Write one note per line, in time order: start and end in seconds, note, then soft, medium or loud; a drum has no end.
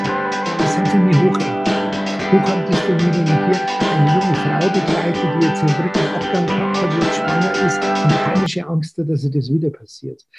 0.04 0.31 D2 medium
0.04 0.87 G2 medium
0.04 0.60 D3 medium
0.04 0.34 G3 medium
0.04 0.33 B3 loud
0.04 0.32 D4 loud
0.04 0.31 G4 medium
0.04 kick loud
0.04 closed hi-hat medium
0.09 0.26 C5 loud
0.25 0.43 B4 medium
0.32 0.58 G3 medium
0.32 0.59 B3 medium
0.32 0.60 D4 medium
0.32 0.60 G4 medium
0.32 closed hi-hat medium
0.42 0.59 C5 medium
0.42 closed hi-hat medium
0.46 0.72 E3 medium
0.46 snare soft
0.59 0.86 G3 medium
0.59 0.86 B3 medium
0.59 0.86 D4 medium
0.59 0.85 G4 medium
0.59 0.69 B4 medium
0.59 snare loud
0.59 closed hi-hat medium
0.59 tambourine loud
0.73 0.98 G2 medium
0.79 0.95 G4 medium
0.85 1.66 G2 medium
0.85 1.63 D3 medium
0.85 1.41 D3 medium
0.85 1.63 G3 soft
0.85 1.12 G3 medium
0.85 1.63 B3 medium
0.85 1.13 B3 medium
0.85 1.13 D4 medium
0.85 1.14 G4 medium
0.85 kick medium
0.85 closed hi-hat medium
0.99 1.06 A4 medium
1.13 1.42 G3 medium
1.13 1.39 G3 medium
1.13 1.41 B3 medium
1.13 1.40 D4 medium
1.13 1.39 G4 medium
1.13 1.31 G4 medium
1.13 closed hi-hat medium
1.35 1.52 F4 medium
1.40 1.65 B2 medium
1.40 1.66 G3 medium
1.40 1.67 B3 medium
1.40 1.67 D4 medium
1.40 1.68 G4 medium
1.40 closed hi-hat medium
1.53 2.81 E4 medium
1.66 2.19 G2 medium
1.66 1.92 A2 medium
1.66 2.19 D3 medium
1.66 1.95 G3 medium
1.66 1.94 B3 medium
1.66 1.93 D4 medium
1.66 1.93 G4 medium
1.66 snare loud
1.66 closed hi-hat medium
1.66 tambourine medium
1.93 2.18 G2 medium
1.93 2.20 G3 medium
1.93 2.21 B3 medium
1.93 2.21 D4 medium
1.93 2.22 G4 medium
1.93 kick medium
1.93 closed hi-hat medium
2.06 closed hi-hat medium
2.19 2.57 G2 medium
2.19 3.01 G2 medium
2.19 2.55 D3 medium
2.19 2.74 D3 medium
2.19 2.56 G3 soft
2.19 2.49 G3 medium
2.19 2.56 B3 medium
2.19 2.48 B3 medium
2.19 2.48 D4 loud
2.19 2.47 G4 loud
2.19 kick medium
2.19 closed hi-hat medium
2.46 2.74 G3 soft
2.46 2.75 B3 medium
2.46 2.75 D4 medium
2.46 2.76 G4 medium
2.46 closed hi-hat medium
2.61 2.73 D2 medium
2.72 3.00 G3 medium
2.72 3.00 B3 medium
2.72 2.99 D4 medium
2.72 2.99 G4 medium
2.72 snare loud
2.72 closed hi-hat medium
2.72 tambourine loud
2.86 3.12 D2 medium
2.99 3.79 G2 medium
2.99 3.54 D3 medium
2.99 3.27 G3 medium
2.99 3.28 B3 medium
2.99 3.28 D4 medium
2.99 3.29 G4 medium
2.99 kick medium
2.99 closed hi-hat medium
3.13 closed hi-hat medium
3.26 3.52 G2 medium
3.26 3.51 D3 soft
3.26 3.51 G3 soft
3.26 3.55 G3 medium
3.26 3.51 B3 soft
3.26 3.55 B3 medium
3.26 3.55 D4 medium
3.26 3.54 G4 medium
3.26 closed hi-hat medium
3.30 3.43 G4 medium
3.44 3.55 A4 medium
3.53 3.79 G3 medium
3.53 3.80 G3 medium
3.53 3.80 B3 medium
3.53 3.80 D4 medium
3.53 3.81 G4 medium
3.53 closed hi-hat medium
3.67 3.82 B4 medium
3.67 closed hi-hat medium
3.79 4.34 G2 medium
3.79 4.34 D3 medium
3.79 4.08 G3 medium
3.79 4.08 B3 medium
3.79 4.08 D4 medium
3.79 4.06 G4 medium
3.79 snare loud
3.79 closed hi-hat medium
3.79 tambourine medium
3.84 3.95 C5 medium
3.94 4.19 D2 medium
3.94 4.23 B4 medium
4.07 4.35 G3 medium
4.07 4.35 B3 medium
4.07 4.35 D4 medium
4.07 4.36 G4 medium
4.07 kick medium
4.07 closed hi-hat medium
4.20 4.33 G3 medium
4.20 4.34 A4 loud
4.20 closed hi-hat medium
4.32 4.59 D2 medium
4.32 5.17 G2 medium
4.32 4.69 D3 medium
4.32 4.88 D3 medium
4.32 4.69 G3 soft
4.32 4.63 G3 medium
4.32 4.70 B3 medium
4.32 4.62 B3 loud
4.32 4.62 D4 loud
4.32 4.49 G4 medium
4.32 kick medium
4.32 closed hi-hat medium
4.36 4.61 G4 loud
4.46 4.59 F4 medium
4.61 4.88 G3 medium
4.61 4.88 B3 medium
4.61 4.90 D4 medium
4.61 4.90 G4 medium
4.61 closed hi-hat medium
4.74 4.99 E3 medium
4.74 4.88 E4 medium
4.74 snare soft
4.74 closed hi-hat medium
4.87 5.16 G3 medium
4.87 5.16 B3 medium
4.87 5.16 D4 medium
4.87 5.00 F4 medium
4.87 5.15 G4 medium
4.87 snare loud
4.87 closed hi-hat medium
4.87 tambourine loud
5.02 5.26 G2 medium
5.02 5.29 G4 medium
5.14 5.96 G2 medium
5.14 5.39 D3 soft
5.14 5.69 D3 medium
5.14 5.39 G3 soft
5.14 5.41 G3 medium
5.14 5.39 B3 soft
5.14 5.42 B3 medium
5.14 5.43 D4 medium
5.14 5.43 G4 medium
5.14 kick medium
5.14 closed hi-hat medium
5.28 6.04 A4 medium
5.41 5.70 G3 medium
5.41 5.79 G3 medium
5.41 5.70 B3 medium
5.41 5.69 D4 medium
5.41 5.69 G4 medium
5.41 closed hi-hat medium
5.68 5.96 G3 medium
5.68 5.96 B3 medium
5.68 5.97 D4 medium
5.68 5.97 G4 medium
5.68 closed hi-hat medium
5.82 6.07 G2 loud
5.94 6.48 G2 medium
5.94 6.48 D3 medium
5.94 6.25 G3 medium
5.94 6.24 B3 loud
5.94 6.23 D4 medium
5.94 6.23 G4 loud
5.94 snare loud
5.94 closed hi-hat medium
5.94 tambourine medium
6.21 6.34 G2 medium
6.21 6.50 B3 medium
6.21 6.50 D4 medium
6.21 6.50 G4 medium
6.21 kick medium
6.21 closed hi-hat medium
6.25 6.49 G3 medium
6.34 closed hi-hat medium
6.48 6.86 G2 loud
6.48 7.31 G2 medium
6.48 6.84 D3 medium
6.48 7.02 D3 medium
6.48 6.84 G3 medium
6.48 6.78 G3 loud
6.48 6.85 B3 medium
6.48 6.77 B3 medium
6.48 6.77 D4 loud
6.48 6.76 G4 loud
6.48 6.55 B4 loud
6.48 kick medium
6.48 closed hi-hat medium
6.64 6.75 C5 medium
6.74 7.02 B3 medium
6.74 7.03 D4 medium
6.74 7.04 G4 medium
6.74 7.02 D5 medium
6.74 closed hi-hat medium
6.79 7.02 G3 medium
6.89 7.01 D2 medium
6.89 snare soft
7.01 7.30 G3 medium
7.01 7.30 B3 medium
7.01 7.29 D4 medium
7.01 7.29 G4 medium
7.01 7.26 E5 medium
7.01 snare loud
7.01 closed hi-hat medium
7.01 tambourine medium
7.16 7.40 D2 medium
7.24 7.81 F5 loud
7.24 kick medium
7.28 8.08 G2 medium
7.28 7.83 D3 medium
7.28 7.55 G3 medium
7.28 7.56 B3 medium
7.28 7.57 D4 medium
7.28 7.57 G4 medium
7.28 closed hi-hat medium
7.41 closed hi-hat medium
7.54 7.80 G2 loud
7.54 7.84 G3 medium
7.54 7.83 B3 medium
7.54 7.83 D4 medium
7.54 7.82 G4 medium
7.54 closed hi-hat medium
7.81 8.05 D3 soft
7.81 8.06 G3 soft
7.81 8.07 G3 medium
7.81 8.09 G3 medium
7.81 8.06 B3 medium
7.81 8.09 B3 medium
7.81 8.10 D4 medium
7.81 8.10 G4 medium
7.81 8.37 E5 loud
7.81 closed hi-hat medium
7.95 closed hi-hat medium
8.08 8.46 G2 medium
8.08 8.46 D3 medium
8.08 8.38 G3 loud
8.08 8.38 B3 medium
8.08 8.37 D4 medium
8.08 8.36 G4 loud
8.08 snare loud
8.08 closed hi-hat medium
8.08 tambourine medium
8.23 8.46 D2 medium
8.34 8.46 B3 medium
8.34 8.46 D4 medium
8.34 8.46 G4 medium
8.34 8.46 D5 medium
8.34 kick medium
8.34 closed hi-hat medium
8.39 8.46 G3 medium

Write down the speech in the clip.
sagen. Das sind für mich Hochämter. Hochamt ist für mich, wenn ich hier eine junge Frau begleite, die jetzt ihren dritten Abgang gehabt hat, jetzt schwanger ist und panische Angst hat, dass ihr das wieder passiert,